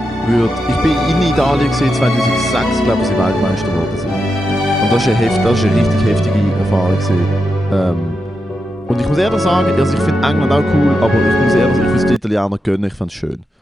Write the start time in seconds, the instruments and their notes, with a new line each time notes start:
Already playing: grand piano B1, double bass section B1, cello section A3, viola section D4 F#4, violin section F#5 A5
0.08 grand piano F#2
0.45 grand piano A3 F#4 B4, cello section D4, violin section D6
0.81 grand piano A3 F#4 B4, viola section B3 G#4
1.17 grand piano A3
1.35 cello section E4, violin section E6
1.53 grand piano A3 F#4 B4, cello section C#4, violin section C#6
1.71 cello section D4, violin section D6
1.88 grand piano B1, viola section A3 F#4, cello section C#4, violin section E5 C#6
2.25 grand piano F#2
2.61 grand piano A3 F#4 B4, cello section B3, violin section B5
2.99 double bass section G#1, viola section C#3, cello section A3, grand piano A3 F#4 B4, violin section D5 A5
3.35 grand piano A3
3.73 grand piano A3 F#4 B4
4.09 double bass section G1, grand piano G2, cello section G3, viola section B3 G4, violin section E5 G5
4.47 grand piano D3, viola section G4, violin section D5
4.86 grand piano G3 G4 B4, viola section E4, violin section B4
5.26 cello section F#3, grand piano G3 F#4 B4, viola section A3 F#4, violin section D5 F#5
5.46 cello section D3, violin section D5
5.65 cello section E3, grand piano G3, violin section E5
5.86 cello section D3, violin section D5
6.07 cello section E3, grand piano G3 F#4 B4, violin section E5
6.27 cello section C#3, violin section C#5
6.47 grand piano G2, cello section D3, viola section G3 G4, violin section B4 D5
6.89 grand piano D3
7.30 grand piano G3 F#4 B4
7.69 grand piano G3 F#4 B4
8.09 grand piano G3
8.49 grand piano G3 F#4 B4
8.87 double bass section F#1, cello section F#2, grand piano F#2, french horn section C#3 F#3, viola section F#3 A3, violin section C#4 C#5
9.25 grand piano C#3, clarinet E4, oboe E5
9.62 grand piano G#3 F#4 C#5
9.99 grand piano A3 F#4 C#5, clarinet F#4, violin section A4, oboe F#5
10.36 grand piano G#3, violin section B4
10.73 grand piano G#3 F#4 C#5, violin section C#5
11.08 grand piano F#2, clarinet G#4, oboe G#5
11.46 grand piano C#3
11.82 grand piano G#3 F#4 C#5, clarinet F#4, oboe F#5
12.00 clarinet G#4, oboe G#5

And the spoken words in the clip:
würd, ich bin in Italien gesehen 2006, glaube ich, wo sie Weltmeister geworden sind. Und das ist eine, heft, das ist eine richtig heftige Erfahrung. Gewesen. Ähm, und ich muss ehrlich sagen, also ich finde England auch cool, aber ich muss ehrlich ich würde es den Italienern gönnen, ich fände es schön,